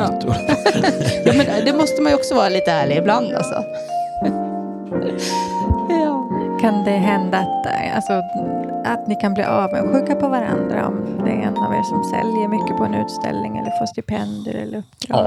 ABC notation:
X:1
M:4/4
L:1/16
Q:"Swing 16ths" 1/4=86
K:Dphr
V:1 name="Vibraphone"
^e2 _e4 d4 c4 d2- | d3 e3 f4 z4 ^a2- | ^a6 _a2 =a2 g4 f2- | f6 d8 z2 |
z2 b6 a6 f2 |]
V:2 name="Grand piano"
[G,A,B,CFA]4 [_D,F,_G,B,EB]4 [F,A,C=D=GA]8 | [D,F,B,CA]8 [G,DEFA]4 [^E,^F,CD^E^A]4 | [G,A,B,CF]4 [_G,B,_DE_AB]4 [F,=A,C=D=A]8 | [F,B,CDA]8 [^F,G,DE=FA]4 [^F,CD^E^A]4 |
[G,A,B,CF]4 [F,_G,B,_DEB]4 [F,A,C=DA]8 |]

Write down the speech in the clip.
Ja. ja, men det måste man ju också vara lite ärlig ibland. Ja. Alltså. Ja. Kan det hända att, alltså, att ni kan bli avundsjuka på varandra om det är en av er som säljer mycket på en utställning eller får stipendier eller uppdrag?